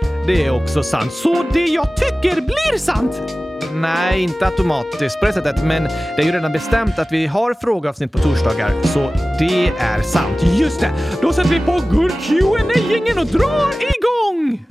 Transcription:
Already playing: C4 C#4 F4 G4 A#4
0.02 D2, kick, cross-stick, closed hi-hat
0.23 cross-stick
0.32 D#2 A#3 C#4, kick, closed hi-hat
0.37 F4 G4 C#5
0.41 A#4
0.67 closed hi-hat
0.87 C2
1.00 C5, muted clean electric guitar stroke, cross-stick, closed hi-hat
1.33 G3 C#4 F4 C5, closed hi-hat
1.50 kick, closed hi-hat
1.66 D#5, closed hi-hat
1.84 kick
1.97 C2, kick, cross-stick, closed hi-hat
2.30 cross-stick, closed hi-hat
2.48 kick
2.64 G1, cross-stick, closed hi-hat
2.83 cross-stick
2.93 G#1 B3 D#4, kick, closed hi-hat
2.97 C4 F4 G4 D#5
3.02 A#4
3.14 cross-stick
3.28 closed hi-hat
3.48 A1
3.61 C5, muted clean electric guitar stroke, cross-stick, closed hi-hat
3.94 A#3 D#4 G4 C5, closed hi-hat
4.11 kick, closed hi-hat
4.28 A#4, closed hi-hat
4.45 kick, closed hi-hat
4.58 kick, cross-stick, closed hi-hat
4.92 D#5, cross-stick, closed hi-hat
5.24 A1, kick, cross-stick, closed hi-hat
5.45 F5
5.54 A#1 C#4 D#4, kick, closed hi-hat
5.58 F4 G#4
5.62 B4
5.69 C5
5.76 cross-stick
5.89 closed hi-hat
6.09 A#2
6.22 muted clean electric guitar stroke, cross-stick, closed hi-hat
6.55 G#3 C#4 F4 C5, open hi-hat
6.72 kick, closed hi-hat
6.87 kick, crash
8.14 D#2 F3 C#4 F4 G4, kick, crash
8.19 G4 A#4
8.23 C5
8.36 snare
8.50 A#3 C#4 G4, closed hi-hat
8.68 C#2, kick, closed hi-hat
8.83 F3 A#3 C#4 G4 D#5, snare, closed hi-hat
9.11 E5
9.15 C2 F5, kick, closed hi-hat
9.34 closed hi-hat
9.47 F3 A#3 C#4 G4 D#5, closed hi-hat
9.66 C5, kick
9.80 A#1, snare, closed hi-hat
9.98 kick, closed hi-hat
10.12 C2 D#3 A#3 C4 D#4 F4 G4 A#4, snare, closed hi-hat
10.17 A#4 C5
10.45 C#2, kick, snare, closed hi-hat
10.65 snare, closed hi-hat
10.76 F#3 D4 E4 F#4, closed hi-hat
10.80 D2 A4 G#5
10.84 C5
10.97 snare
11.10 A3 C4 F4, closed hi-hat
11.14 D5
11.30 C2, closed hi-hat
11.43 F#3 C4 D4 F#4, snare, closed hi-hat
11.78 B1, closed hi-hat
11.94 kick, closed hi-hat
12.08 F#3 C4 D4 F#4, closed hi-hat
12.26 G#3 B3 D#4
12.40 A1 E4 F#4 G#4 A4, kick, snare, closed hi-hat
12.44 C5
12.59 F#3 A3 D4, kick, closed hi-hat
12.74 F#3 C4 D4 F#4, snare, closed hi-hat
13.07 F#1, snare, open hi-hat
13.25 snare, closed hi-hat
13.36 G1 F3 A#3 D4 F4 G5, kick, closed hi-hat
13.40 G4 A#4
13.44 B4
13.51 C5
13.58 snare
13.72 closed hi-hat

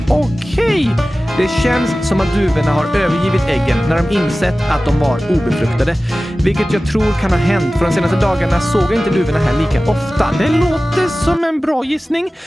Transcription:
0.07 A#1 F3 G#3 C4 D4, kick, closed hi-hat
0.22 closed hi-hat
0.38 closed hi-hat
0.53 muted fingered electric bass stroke, kick, closed hi-hat
0.67 muted fingered electric bass stroke, snare
0.82 A#2 C4 F4 G#4 C5, closed hi-hat
0.98 D4, kick, closed hi-hat
1.13 A#1 E4, closed hi-hat
1.27 F3 G#3 C4 D4 F4 G#4 C5, closed hi-hat
1.43 muted fingered electric bass stroke, closed hi-hat
1.57 D2, kick, closed hi-hat
1.73 C4 F4 G#4 C5, snare, closed hi-hat
1.88 snare
2.03 D2, closed hi-hat
2.17 G#1 C4 F4 G#4 C5, open hi-hat
2.32 A1, closed hi-hat
2.47 A#1 F3 G#3 C4 D4 E4, kick, closed hi-hat
2.63 closed hi-hat
2.77 D4, closed hi-hat
2.93 muted fingered electric bass stroke, kick, closed hi-hat
3.09 muted fingered electric bass stroke, snare
3.23 A#2 C4 F4 G#4 C5, closed hi-hat
3.38 C#4, kick, closed hi-hat
3.53 A#1, closed hi-hat
3.68 A#1 F3 G#3 A#3 C4 D4 F4 G#4 C5, kick, closed hi-hat
3.83 closed hi-hat
3.94 C#4, kick, closed hi-hat
3.99 A#3
4.13 G#3 C4 F4 G#4 C5, closed hi-hat
4.28 snare
4.43 A#1, closed hi-hat
4.58 G#1 G#3 C4 F4 G#4 C5, open hi-hat
4.73 A1 A#3, closed hi-hat
4.88 A#1 F3 G#3 C4 D4, kick, closed hi-hat
5.04 closed hi-hat
5.19 G#3, closed hi-hat
5.34 A#3, muted fingered electric bass stroke, kick, closed hi-hat
5.48 G#3, muted fingered electric bass stroke, snare
5.63 A#2 C4 F4 G#4 C5, closed hi-hat
5.79 kick, closed hi-hat
5.93 A#1, closed hi-hat
6.08 F3 G#3 C4 F4 G#4 C5, closed hi-hat
6.23 muted fingered electric bass stroke, closed hi-hat
6.39 D2, kick, closed hi-hat
6.54 C4 F4 G#4 C5, snare, closed hi-hat
6.70 snare
6.83 D2, closed hi-hat
6.98 G#1 C4 F4 G#4 C5, open hi-hat
7.13 A1, closed hi-hat
7.29 A#1 F3 G#3 C4 D4 F4, kick, closed hi-hat
7.45 closed hi-hat
7.60 closed hi-hat
7.71 E4, closed hi-hat
7.75 muted fingered electric bass stroke, kick
7.89 muted fingered electric bass stroke, snare
8.04 A#2 G#3 D4 F4 G#4, closed hi-hat
8.11 C#4
8.21 kick, closed hi-hat
8.35 A#1, closed hi-hat
8.50 A#1 F3 G#3 C4 D4 F4 G#4, kick, closed hi-hat
8.65 closed hi-hat
8.81 kick, closed hi-hat
8.92 A#3 D4 F4, closed hi-hat
8.96 G#3 G#4, snare
9.11 snare
9.24 A#1, closed hi-hat
9.31 G#3
9.40 G#1 G#3 D4 F4 G#4, open hi-hat
9.54 A1, closed hi-hat
9.71 A#1 F3 G#3 A#3 C4 D4, kick, closed hi-hat
9.85 closed hi-hat
9.92 C#4
10.00 closed hi-hat
10.11 D4
10.16 muted fingered electric bass stroke, kick, closed hi-hat
10.32 E4, muted fingered electric bass stroke, snare
10.46 A#2 G#3 D4 F4 G#4, closed hi-hat
10.52 F4
10.62 kick, closed hi-hat
10.71 D4
10.77 A#1, closed hi-hat
10.91 F3 G#3 C4 D4 F4 G#4, closed hi-hat
11.07 muted fingered electric bass stroke, closed hi-hat
11.22 D2, kick, closed hi-hat

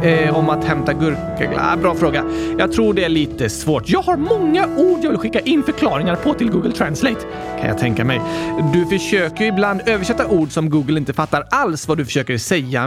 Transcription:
Already playing: A1 E3 D4 B4 D5 G#5 B5
0.01 A3
0.06 C#4
0.10 A4 C#5 F#5
0.60 D2
0.64 F#3 B3
0.72 D4
1.09 E5
1.27 D2 G#3
1.35 B3
1.39 E4
1.44 G#4 B4 D5
1.77 B4
1.95 C#2
1.99 A3
2.03 C#4
2.11 E4 A4 C#5
4.12 A1 A3
4.19 C#4 E4
4.25 C#5 F#5
4.58 C#5 E5
5.56 A4 C#5
5.73 C#5 E5
5.85 B4 D5
6.04 B1 A4 C#5
6.09 G#3 D4
6.15 E4 B4
6.20 G#4
6.99 A4 C#5
7.14 B4 D5
7.31 B1 D5 F#5
7.36 G#3 D4
7.42 E4 E5
7.47 B4
7.96 A1 A3
8.03 C#4 E4
8.09 E5 B5
8.41 E5 A5
9.36 C#5 F#5
9.86 C#2 A3
9.92 C#4 E4
9.98 C#5 E5

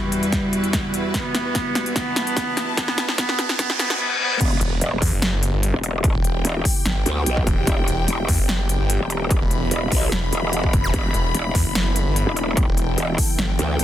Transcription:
Already playing: E2 E3 G3 E4 F#4 B4, riser
0.12 closed hi-hat
0.23 closed hi-hat
0.32 kick, snare, closed hi-hat
0.53 closed hi-hat
0.64 closed hi-hat
0.73 kick, snare, closed hi-hat
0.94 closed hi-hat
1.14 B3, kick, snare, closed hi-hat
1.35 snare, closed hi-hat
1.55 kick, snare, closed hi-hat
1.75 snare, closed hi-hat
1.86 closed hi-hat
1.96 B3, kick, snare, closed hi-hat
2.03 A5
2.16 snare, closed hi-hat
2.27 closed hi-hat
2.37 kick, snare, closed hi-hat
2.57 snare, closed hi-hat
2.77 B3, kick, snare, closed hi-hat
2.88 snare
2.98 snare, closed hi-hat
3.08 snare
3.18 B3, kick, snare, closed hi-hat
3.29 snare
3.39 snare, closed hi-hat
3.49 snare, closed hi-hat
3.59 B3, kick, snare, closed hi-hat, reverse cymbal
3.70 snare
3.79 B3, snare, closed hi-hat
3.90 snare, closed hi-hat
4.00 B3
4.20 B3
4.41 E1 E3 B3 E4 G4, kick, closed hi-hat, crash, impact
4.61 E1, closed hi-hat
4.81 E1, closed hi-hat
5.02 E2, kick, open hi-hat
5.13 F#1
5.22 snare, closed hi-hat
5.43 closed hi-hat
5.53 G1
5.63 closed hi-hat
5.74 E1
5.83 closed hi-hat
6.04 G5, kick, closed hi-hat
6.15 E1
6.24 closed hi-hat
6.45 E1, closed hi-hat
6.65 kick, open hi-hat
6.86 G1, snare, closed hi-hat
7.06 D2, closed hi-hat
7.26 B1, closed hi-hat
7.37 kick
7.47 E1, kick, closed hi-hat
7.67 E1, kick, closed hi-hat
7.88 E1, closed hi-hat
8.08 E1, closed hi-hat
8.28 E2, kick, open hi-hat
8.39 F#1
8.49 snare, closed hi-hat
8.69 closed hi-hat
8.80 G1
8.90 closed hi-hat
9.00 E1
9.10 closed hi-hat
9.31 B5, kick, closed hi-hat
9.41 E1
9.51 closed hi-hat
9.71 E1, closed hi-hat
9.92 B1, kick, open hi-hat
10.12 E1, snare, closed hi-hat
10.33 E1, closed hi-hat
10.53 closed hi-hat
10.64 kick
10.73 F#1, kick, closed hi-hat
10.84 E1, zap
10.94 E1 A4, kick, closed hi-hat
11.14 E1, closed hi-hat
11.35 E1, closed hi-hat
11.55 E2, kick, open hi-hat
11.66 F#1
11.75 snare, closed hi-hat
11.96 closed hi-hat
12.06 G1
12.16 closed hi-hat
12.27 E1
12.37 closed hi-hat
12.57 G5, kick, closed hi-hat
12.68 E1
12.77 closed hi-hat
12.98 E1, closed hi-hat
13.18 kick, open hi-hat
13.39 G1, snare, closed hi-hat
13.59 D2, closed hi-hat
13.79 B1, closed hi-hat

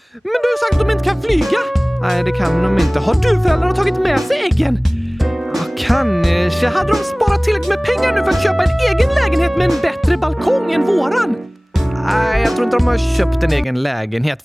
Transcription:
0.35 E5
0.40 D5
0.71 B1 C#4 D4 E4 F#4 A4, kick, closed hi-hat
1.07 shaker
1.29 A1
1.41 C#5, snare, closed hi-hat
1.76 B1, kick, shaker
2.00 B4
2.09 closed hi-hat
2.44 C#4 D4 E4 F#4 A4, closed hi-hat, shaker
2.79 D2 A4, snare, closed hi-hat
3.14 A1 F#4, kick, shaker
3.46 B1 B3 C4 D#4 F#4 G#4, kick, closed hi-hat
3.56 A4
3.83 shaker
4.04 A1
4.16 snare, closed hi-hat
4.51 B1, kick, shaker
4.85 F#1, kick, closed hi-hat
5.20 B3 C4 D#4 F#4 C5, kick, shaker
5.54 snare, closed hi-hat
5.89 D#2, kick, shaker
5.93 D5
6.23 E2 G3 B3 D4 F#4 A4, kick, closed hi-hat
6.58 shaker
6.80 C#2
6.93 C#5, snare, closed hi-hat
7.17 B4
7.28 D2, kick, shaker
7.62 D5, closed hi-hat
7.95 B3 D4 F#4 G4 A4 E5, shaker
8.31 F#2 E5, snare, closed hi-hat
8.66 B1, kick, closed hi-hat, shaker
9.00 C#2 G3 B3 C#4 E4 G4 C#5, kick, closed hi-hat
9.35 shaker
9.57 B1
9.69 snare, closed hi-hat
10.04 C#2 A4, kick, shaker
10.26 A#4
10.37 F#3 A#3 D4 E4 A4
10.72 F#3 A#3 D4 E4 F#4
11.74 B1 F#3 C#4 D4 E4 A4, kick, closed hi-hat
12.11 B4, shaker
12.33 A1 G4
12.45 F#3 C#4 D4 E4 F#4 A4, snare, closed hi-hat
12.79 B1 E4, kick, shaker
13.14 closed hi-hat
13.49 D4, closed hi-hat, shaker

